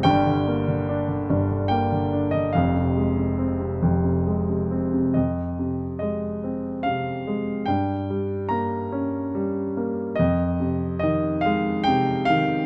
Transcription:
X:1
M:3/4
L:1/16
Q:1/4=72
K:Gphr
V:1 name="Grand piano"
g8 g3 e | f8- f2 z2 | [K:Fm] e4 e4 f4 | g4 b6 z2 |
e4 e2 f2 g2 f2 |]
V:2 name="Grand piano" clef=bass
[G,,,G,,] D, B, D, D D, [G,,,G,,] D, B, D, D D, | [F,,,F,,] C, A, C, C C, [F,,,F,,] C, A, C, C C, | [K:Fm] F,,2 C,2 A,2 C2 C,2 A,2 | G,,2 G,2 B,2 D2 G,2 B,2 |
F,,2 C,2 E,2 A,2 C,2 E,2 |]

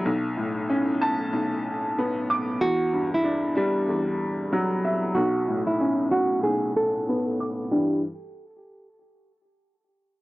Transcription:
X:1
M:4/4
L:1/16
Q:"Swing 16ths" 1/4=94
K:Edor
V:1 name="Nylon-string guitar"
z16 | F3 E3 D3 z6 z | F3 E3 F2 ^G2 A3 z3 | G2 z12 z2 |]
V:2 name="Upright piano" clef=bass
B,,,2 A,,2 C2 a2 B,,,4 B,2 d'2 | E,,2 G,,2 D2 G,2 E,,4 F,2 e2 | B,,,2 A,,2 C2 f2 B,,,4 B,2 d'2 | [G,,E,G,D]2 z12 z2 |]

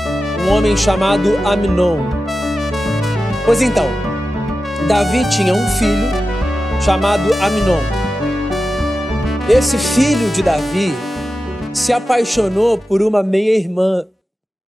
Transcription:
X:1
M:4/4
L:1/8
Q:1/4=202
K:D
V:1 name="Trumpet"
e d c2 B A c B- | B4 z3 e- | e d c2 B A c2 | B4 z3 c- |
c f2 g2 f2 e- | e d B c4 e- | e d3 c B2 c- | c d4- d A, B, |
B, C D2 E2 C D- | D B,4- B, A, B,- | B, C D2 E2 D C- | C B,3 z2 A, B, |]
V:2 name="Upright piano"
[D,Dd]2 [A,Aa] [D,Dd]2 [G,Gg]2 [D,Dd]- | [D,Dd] [F,Ff]2 [Ddd']2 [A,Aa] [Ddd']2 | [D,Dd]2 [A,Aa] [D,Dd]2 [G,Gg]2 [D,Dd]- | [D,Dd] [F,Ff]2 [Ddd']2 [A,Aa] [Ddd']2 |
[D,Dd]2 [A,Aa] [D,Dd]2 [G,Gg]2 [D,Dd]- | [D,Dd] [F,Ff]2 [Ddd']2 [A,Aa] [Ddd']2 | [D,Dd]2 [A,Aa] [D,Dd]2 [G,Gg]2 [D,Dd]- | [D,Dd] [F,Ff]2 [Ddd']2 [A,Aa] [Ddd']2 |
[D,Dd]2 [F,FA] [D,Dd]2 [G,GA]2 [D,Dd]- | [D,Dd] [F,FG] [D,Dd] [D,Dd]2 [F,FA] [D,Dd]2 | [D,Dd]2 [F,FA] [D,Dd]2 [G,GA]2 [D,Dd]- | [D,Dd] [F,FG] [D,Dd] [D,Dd]2 [F,FA] [D,Dd]2 |]
V:3 name="Upright bass" clef=bass
D,,3 A,,,3 G,,,2- | G,,,3 D,,2 C,, D,,2- | D,,3 A,,,3 G,,,2- | G,,,3 D,,2 C,, D,,2- |
D,,3 A,,,3 G,,,2- | G,,,3 D,,2 C,, D,,2- | D,,3 A,,,3 G,,,2- | G,,,3 D,,2 C,, D,,2 |
D,,3 A,,,3 G,,,2 | z3 D,,3 D,,2 | z3 A,,,3 G,,,2 | z3 D,,3 D,,2 |]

